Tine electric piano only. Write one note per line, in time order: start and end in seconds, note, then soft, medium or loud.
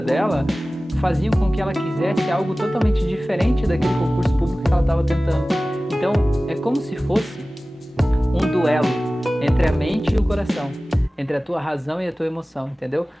0.00 0.05 E3 medium
0.00 0.07 B3 medium
0.00 0.09 D4 medium
0.00 0.11 E4 medium
0.00 1.35 G#4 medium
0.05 0.85 E3 medium
0.05 0.86 B3 medium
0.05 0.87 D4 medium
0.11 0.88 E4 medium
1.31 1.71 D3 medium
1.31 1.72 A3 medium
1.31 1.73 C#4 medium
1.36 1.74 F#4 medium
1.95 2.02 C#3 medium
1.95 2.87 A3 medium
1.95 2.88 C#4 medium
2.01 2.89 D3 medium
2.01 2.89 F#4 medium
3.39 3.82 D3 medium
3.39 3.82 A3 medium
3.39 3.83 C#4 medium
3.44 3.84 F#4 medium
3.80 4.50 B2 medium
3.80 4.51 B3 medium
3.80 4.52 D4 medium
3.85 4.52 A4 loud
4.63 5.04 C#3 medium
4.63 5.05 C#4 medium
4.63 5.05 E4 medium
4.68 5.06 B4 medium
5.28 5.80 C#3 medium
5.28 5.81 C#4 medium
5.28 5.82 E4 medium
5.33 5.83 C#5 medium
6.12 7.15 C#3 medium
6.12 7.16 C#4 medium
6.12 7.16 E4 medium
6.18 7.17 F#4 medium
7.97 8.37 B2 medium
7.97 8.38 B3 medium
7.97 8.39 D#4 medium
8.02 8.40 A4 medium
8.62 9.14 B2 medium
8.62 9.15 B3 medium
8.62 9.15 D#4 medium
8.67 9.16 A4 medium
9.45 9.65 B2 medium
9.45 9.66 B3 medium
9.45 9.66 D#4 medium
9.50 9.67 A4 medium
9.64 10.99 E3 medium
9.64 11.00 D4 medium
9.64 11.01 F#4 medium
9.69 11.02 G#4 medium